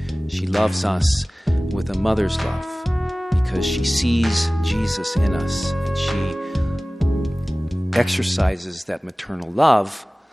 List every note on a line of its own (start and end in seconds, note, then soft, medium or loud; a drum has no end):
0.09 0.28 D#2 medium
0.09 closed hi-hat medium
0.32 1.03 F#2 medium
0.32 closed hi-hat soft
0.55 clap loud
0.55 closed hi-hat medium
0.78 closed hi-hat soft
1.01 1.21 F#1 medium
1.01 kick loud
1.01 closed hi-hat medium
1.25 closed hi-hat soft
1.47 1.86 E1 medium
1.47 1.81 F#3 medium
1.47 1.81 B3 medium
1.47 1.81 D#4 medium
1.47 1.81 E4 medium
1.47 1.82 G#4 medium
1.47 kick loud
1.47 closed hi-hat medium
1.71 closed hi-hat soft
1.93 2.57 E1 medium
1.93 2.87 E4 loud
1.93 closed hi-hat medium
2.17 closed hi-hat soft
2.40 clap loud
2.40 closed hi-hat medium
2.63 closed hi-hat soft
2.86 3.05 E1 medium
2.86 3.78 F#4 loud
2.86 kick medium
2.86 closed hi-hat medium
3.09 closed hi-hat soft
3.32 3.55 B1 medium
3.32 kick loud
3.32 closed hi-hat medium
3.54 3.74 E1 medium
3.54 4.67 F#3 medium
3.54 4.67 B3 medium
3.54 4.68 D#4 medium
3.54 4.68 E4 medium
3.54 4.69 G#4 medium
3.54 closed hi-hat soft
3.78 3.98 C#2 medium
3.78 closed hi-hat medium
4.02 4.72 E2 medium
4.02 closed hi-hat soft
4.24 4.72 G#4 loud
4.24 clap loud
4.24 closed hi-hat medium
4.48 closed hi-hat soft
4.71 4.90 F#1 medium
4.71 5.19 B4 loud
4.71 closed hi-hat medium
4.94 closed hi-hat soft
5.15 5.55 F#1 loud
5.15 6.95 F#3 medium
5.15 6.95 A3 medium
5.15 6.96 C#4 medium
5.15 6.96 E4 medium
5.15 6.97 G#4 medium
5.15 5.63 C#5 loud
5.15 kick loud
5.15 closed hi-hat medium
5.40 closed hi-hat soft
5.63 6.26 F#1 medium
5.63 6.98 C#5 loud
5.63 closed hi-hat medium
5.86 closed hi-hat soft
6.09 clap loud
6.09 closed hi-hat medium
6.32 closed hi-hat soft
6.55 6.75 F#1 medium
6.55 kick medium
6.55 closed hi-hat medium
6.79 closed hi-hat soft
7.00 7.26 C#2 medium
7.00 7.22 F#3 medium
7.00 7.22 A3 medium
7.00 7.23 C#4 medium
7.00 7.23 E4 medium
7.00 7.23 G#4 medium
7.00 kick loud
7.00 closed hi-hat medium
7.25 7.44 F#1 medium
7.25 closed hi-hat soft
7.47 7.67 D#2 medium
7.47 closed hi-hat medium
7.71 8.41 F#2 medium
7.71 closed hi-hat soft
7.94 clap loud
7.94 closed hi-hat medium
8.17 closed hi-hat soft
8.40 8.54 F#1 medium
8.40 kick medium
8.40 closed hi-hat medium